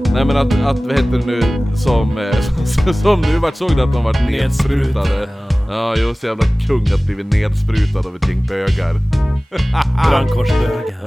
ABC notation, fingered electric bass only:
X:1
M:4/4
L:1/16
Q:"Swing 16ths" 1/4=66
K:G#phr
V:1 name="Fingered electric bass" clef=bass
G,,,2 G,,, z B,,, z G,,,2 C,, z B,,, B,,, G,,,3 z | C,,3 B,,, C,,2 z6 A,,,2 F,,, z | G,,,2 G,,, z B,,, z G,,,2 C,, z B,,, B,,, G,,,3 z |]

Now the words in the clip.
nej men att, att vad heter det nu, som, eh, som, som nu vart såg det att de vart nedsprutade. Nedsprutade, Ja, jo, så jävla kung att blivit nedsprutad av ett gäng bögar. Brandkorsbögar.